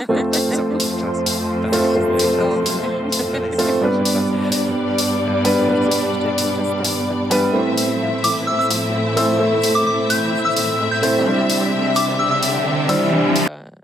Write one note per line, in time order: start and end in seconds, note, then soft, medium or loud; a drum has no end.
0.09 3.78 F2 medium
0.09 3.78 F3 medium
0.09 1.69 A3 medium
0.09 3.78 A3 medium
0.09 1.70 C4 medium
0.09 3.78 C4 medium
0.09 1.70 F4 medium
0.09 3.78 C5 medium
0.09 1.71 C5 medium
0.33 open hi-hat loud
0.80 open hi-hat medium
1.26 open hi-hat loud
1.72 1.93 A3 medium
1.72 1.93 C4 medium
1.72 1.93 F4 medium
1.72 1.94 C5 loud
1.72 open hi-hat medium
1.95 3.55 A3 medium
1.95 3.56 C4 medium
1.95 3.56 F4 medium
1.95 3.57 C5 medium
2.19 open hi-hat loud
2.66 open hi-hat loud
3.12 open hi-hat loud
3.58 3.79 A3 medium
3.58 3.79 C4 medium
3.58 3.79 F4 medium
3.58 3.80 C5 loud
3.58 open hi-hat medium
3.81 7.50 G2 medium
3.81 5.42 G3 medium
3.81 7.50 G3 medium
3.81 5.42 B3 medium
3.81 7.50 B3 medium
3.81 7.51 D4 medium
3.81 5.42 D4 medium
3.81 5.43 B4 medium
3.81 7.51 D5 medium
4.05 open hi-hat loud
4.52 open hi-hat loud
4.98 open hi-hat loud
5.44 5.65 G3 medium
5.44 5.65 B3 medium
5.44 5.65 D4 medium
5.44 5.66 B4 loud
5.44 open hi-hat loud
5.67 7.28 G3 medium
5.67 7.28 B3 medium
5.67 7.28 D4 medium
5.67 7.29 B4 medium
5.91 open hi-hat loud
6.38 open hi-hat loud
6.84 open hi-hat loud
7.30 7.51 G3 medium
7.30 7.51 B3 medium
7.30 7.52 D4 medium
7.30 7.52 B4 loud
7.30 open hi-hat loud
7.53 11.23 A2 medium
7.53 9.14 A3 medium
7.53 11.23 A3 medium
7.53 9.14 C4 medium
7.53 13.48 C4 medium
7.53 11.23 E4 medium
7.53 9.14 E4 medium
7.53 9.15 C5 medium
7.53 13.48 E5 medium
7.78 open hi-hat loud
8.24 8.42 D6 medium
8.24 open hi-hat medium
8.47 8.55 E6 medium
8.59 8.66 E6 medium
8.71 open hi-hat loud
9.16 9.37 A3 medium
9.16 9.37 C4 medium
9.16 9.38 E4 medium
9.16 9.38 C5 loud
9.16 9.35 E6 medium
9.16 open hi-hat medium
9.39 11.00 A3 medium
9.39 11.00 C4 medium
9.39 11.00 E4 medium
9.39 11.01 C5 medium
9.64 open hi-hat loud
9.75 9.83 D6 medium
9.87 9.94 D6 medium
10.10 10.28 G6 medium
10.10 open hi-hat loud
10.45 10.80 E6 medium
10.57 open hi-hat loud
10.91 10.99 G6 medium
11.02 11.23 A3 medium
11.02 11.23 C4 medium
11.02 11.24 E4 medium
11.02 11.24 C5 loud
11.02 11.10 G6 medium
11.02 open hi-hat loud
11.25 13.48 C3 medium
11.25 12.86 G3 medium
11.25 12.86 D4 medium
11.25 13.48 D4 medium
11.25 12.86 E4 medium
11.25 13.48 G4 medium
11.25 12.87 C5 medium
11.25 riser medium
11.50 open hi-hat loud
11.96 12.14 D6 medium
11.96 open hi-hat medium
12.19 12.27 E6 medium
12.31 12.38 E6 medium
12.43 open hi-hat loud
12.88 13.09 G3 medium
12.88 13.09 D4 medium
12.88 13.10 E4 medium
12.88 13.10 C5 loud
12.88 13.07 E6 medium
12.88 open hi-hat medium
13.11 13.48 G3 medium
13.11 13.48 D4 medium
13.11 13.48 E4 medium
13.11 13.48 C5 medium
13.36 open hi-hat loud